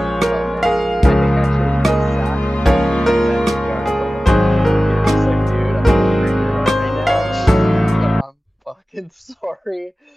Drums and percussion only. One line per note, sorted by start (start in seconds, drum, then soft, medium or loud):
0.21 cross-stick loud
0.21 closed hi-hat medium
0.62 closed hi-hat medium
1.03 kick medium
1.03 closed hi-hat medium
1.44 closed hi-hat medium
1.84 cross-stick loud
1.84 closed hi-hat medium
2.26 closed hi-hat soft
2.66 kick medium
2.66 closed hi-hat medium
3.06 closed hi-hat medium
3.46 cross-stick medium
3.46 closed hi-hat medium
3.87 closed hi-hat medium
4.27 kick medium
4.27 closed hi-hat medium
4.67 closed hi-hat soft
5.06 cross-stick medium
5.06 closed hi-hat medium
5.46 closed hi-hat soft
5.87 kick medium
5.87 closed hi-hat medium
6.27 closed hi-hat soft
6.67 cross-stick loud
6.67 closed hi-hat medium
7.07 closed hi-hat soft
7.47 kick medium
7.47 closed hi-hat medium
7.88 closed hi-hat medium